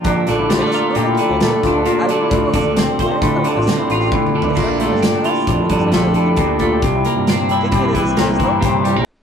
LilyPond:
<<
  \new Staff \with { instrumentName = "Hammered dulcimer" } { \time 5/4 \key bes \lydian \tempo 4 = 133 d'16 a'16 f'16 e'16 f'16 d'16 bes8 g'16 e'8 bes8 d'16 f'16 d'16 f'16 d'8 e'16 | f'8 d'8 c'8 f'16 d'16 e'16 f'16 d'16 f'8 e'16 f'16 c'16 e'16 a'8 d'16 | f'16 e'16 f'16 g'16 f'8 e'8 d'16 e'16 d'16 g'16 f'8 e'16 d'16 g'8 f'16 g'16~ | g'16 e'8 g'8 c'16 d'16 e'16 g'16 e'16 g'16 c'16 c'8 bes8 c'16 d'16 e'16 c'16 | }
  \new Staff \with { instrumentName = "Clean electric guitar" } { \clef bass \time 5/4 \key bes \lydian << { r4 g16 a16 f'4. a8 d'4. | r4 c'8 c''4. c'8 f'4. | r8 a8 d'8 f'4. a4. a8 | r8 bes8 c'8 e'4. bes4. g16 bes16 | } \\ { bes,8 d4. bes,8 d4. bes,8 d8 | d,8 d4. a,8 d4. d,8 d8 | bes,2 f,8 d4 d8 bes,4 | c2 c8 e4 e8 c4 | } >> }
  \new Staff \with { instrumentName = "Picked electric bass" } { \clef bass \time 5/4 \key bes \lydian bes,,16 r16 bes,,16 bes,,8 r8. bes,8 r16 d,16 bes,16 r16 d,8 r4 | d,16 r16 f,16 d,8 r8. d8 r16 a,,16 d16 r16 a,,8 r4 | bes,,8. g,8 r8. bes,,16 r16 g,8 bes,,8 r8 d,4 | c,8 r16 g,4~ g,16 g,8 c,8 c,8 g,4~ g,16 bes,,16 | }
  \new DrumStaff \with { instrumentName = "Drums" } \drummode { \time 5/4 <hh bd>8 <hh sn>8 <hh sn>8 hh8 hh8 hh8 <hh sn>8 <hh bd sn>8 hh8 hh8 | <hh bd>8 <hh bd>8 <hh sn>8 <hh bd>8 <hh bd>8 hh8 <hh sn>8 hh8 \tuplet 3/2 { <bd tommh>8 toml8 tomfh8 } | <cymc bd>8 hh8 <hh sn>8 hh8 <hh bd>8 <hh bd>8 <hh sn>8 hh8 <hh bd>8 <hh bd>8 | <hh bd>8 hh8 <hh sn>8 hh8 <hh bd>8 <hh bd>8 <hh sn>8 <hh bd>8 <hh bd>8 hh8 | }
>>